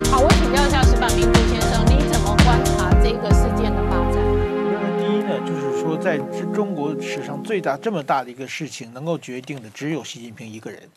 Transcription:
0.00 0.80 D#3 loud
0.00 2.88 D#3 medium
0.00 2.87 G3 medium
0.00 0.80 A#3 medium
0.00 2.87 A#3 medium
0.00 0.80 D#4 medium
0.00 0.80 F4 medium
0.00 2.87 F4 medium
0.00 0.32 G4 loud
0.00 0.80 G4 loud
0.05 0.14 D#1 medium
0.05 open hi-hat loud
0.05 cabasa medium
0.18 0.27 D#1 loud
0.18 closed hi-hat medium
0.18 cabasa soft
0.31 0.40 D#2 loud
0.31 0.71 F4 loud
0.31 kick loud
0.31 snare loud
0.31 clap medium
0.31 closed hi-hat medium
0.31 cabasa soft
0.44 closed hi-hat soft
0.44 cabasa soft
0.57 0.66 D#1 medium
0.57 open hi-hat loud
0.57 cabasa medium
0.70 0.79 D#1 medium
0.70 0.84 D#4 medium
0.70 closed hi-hat medium
0.70 cabasa soft
0.83 0.92 D#2 loud
0.83 1.19 D#3 medium
0.83 1.19 A#3 medium
0.83 1.19 D#4 medium
0.83 2.65 F4 loud
0.83 1.19 F4 medium
0.83 1.19 G4 medium
0.83 kick loud
0.83 closed hi-hat medium
0.83 cabasa soft
0.96 closed hi-hat soft
0.96 cabasa soft
1.09 1.18 D#1 medium
1.09 open hi-hat loud
1.09 cabasa medium
1.22 1.31 D#1 medium
1.22 1.58 D#3 loud
1.22 1.58 A#3 medium
1.22 1.58 D#4 medium
1.22 1.58 F4 medium
1.22 1.58 A#4 loud
1.22 closed hi-hat medium
1.22 cabasa soft
1.35 1.54 D#2 medium
1.35 kick loud
1.35 snare loud
1.35 clap loud
1.35 closed hi-hat medium
1.35 cabasa soft
1.48 open hi-hat medium
1.48 cabasa soft
1.61 1.70 D#1 loud
1.61 2.50 D#3 loud
1.61 2.50 A#3 medium
1.61 2.50 D#4 medium
1.61 2.50 F4 medium
1.61 2.50 G4 loud
1.61 open hi-hat loud
1.61 cabasa medium
1.74 1.84 D#1 medium
1.74 closed hi-hat medium
1.74 cabasa soft
1.87 1.97 D#2 medium
1.87 kick loud
1.87 closed hi-hat medium
1.87 cabasa soft
2.00 snare soft
2.00 cabasa soft
2.13 2.23 D#1 medium
2.13 open hi-hat loud
2.13 cabasa medium
2.26 2.36 D#1 medium
2.26 closed hi-hat medium
2.26 cabasa soft
2.39 2.58 D#2 medium
2.39 kick loud
2.39 snare loud
2.39 clap medium
2.39 closed hi-hat medium
2.39 cabasa soft
2.53 2.88 D#3 loud
2.53 2.88 A#3 medium
2.53 2.88 D#4 medium
2.53 2.88 F4 medium
2.53 2.88 G4 loud
2.53 closed hi-hat soft
2.53 cabasa soft
2.65 2.75 D#1 loud
2.65 open hi-hat loud
2.65 cabasa medium
2.79 2.88 D#1 medium
2.79 closed hi-hat medium
2.79 cabasa soft
2.91 3.06 F1 loud
2.91 7.30 F3 medium
2.91 3.06 F3 medium
2.91 7.30 G#3 medium
2.91 3.06 G#3 medium
2.91 7.30 C4 medium
2.91 3.06 C4 medium
2.91 3.06 F4 medium
2.91 3.06 G#4 medium
2.91 7.30 G#4 medium
2.91 kick loud
3.31 4.44 F1 loud
3.31 7.70 F3 medium
3.31 7.70 G#3 medium
3.31 7.70 C4 medium
3.31 7.70 F4 medium
3.31 7.69 G#4 loud
3.31 kick loud

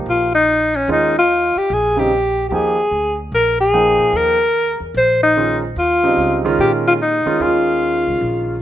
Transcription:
0.00 0.28 F3 soft
0.00 0.28 A#3 soft
0.00 0.29 D#4 soft
0.00 0.29 G4 medium
0.06 0.84 A#1 medium
0.06 0.33 F4 medium
0.35 0.77 D#4 medium
0.76 0.90 C#4 medium
0.88 1.51 D#2 medium
0.88 1.12 D#3 medium
0.88 1.12 G#3 medium
0.88 1.12 C#4 medium
0.88 1.12 F4 medium
0.92 1.15 D#4 medium
1.18 1.59 F4 medium
1.56 1.75 G4 medium
1.56 muted upright bass stroke soft
1.70 2.48 A#1 medium
1.70 2.01 G#4 medium
1.97 2.10 C#3 medium
1.97 2.10 G3 medium
1.97 2.10 C4 medium
1.97 2.10 D#4 medium
1.97 2.48 G4 medium
2.49 2.89 D#2 medium
2.49 2.75 F3 medium
2.49 2.75 A#3 medium
2.49 2.75 D#4 medium
2.49 2.55 G4 medium
2.49 2.76 G4 medium
2.53 3.19 G#4 loud
2.91 3.30 D2 medium
3.32 3.95 A#1 medium
3.32 3.58 A#4 medium
3.60 4.18 G#4 loud
3.73 4.35 F3 medium
3.73 4.35 A#3 medium
3.73 4.35 D#4 medium
3.73 4.36 G5 medium
3.99 4.12 A#2 medium
4.13 4.77 D#2 medium
4.13 4.82 A#4 loud
4.80 4.94 E2 medium
4.94 5.73 A#1 medium
4.94 5.21 C5 loud
5.23 5.60 D#4 medium
5.37 5.60 D#3 medium
5.37 5.60 G#3 medium
5.37 5.61 C#4 medium
5.37 5.61 F4 medium
5.76 6.15 D#2 medium
5.76 6.41 F4 loud
6.03 6.42 C#3 medium
6.03 6.42 G3 medium
6.03 6.42 C4 medium
6.03 6.42 D#4 medium
6.17 6.56 C#2 medium
6.45 6.97 D#3 medium
6.45 6.97 G#3 medium
6.45 6.97 C#4 medium
6.45 6.97 F4 medium
6.59 7.22 A#2 medium
6.59 6.72 G4 medium
6.87 6.93 F4 medium
7.02 7.43 D#4 medium
7.26 7.39 D#3 medium
7.26 7.39 G#3 medium
7.26 7.39 C#4 medium
7.26 7.40 F4 medium
7.26 muted upright bass stroke soft
7.40 8.03 D#2 medium
7.40 8.54 D#3 medium
7.40 8.55 G#3 medium
7.40 8.55 C#4 medium
7.40 8.55 F4 medium
7.40 8.61 F4 medium
8.07 8.20 C#2 medium
8.21 8.61 A#1 medium

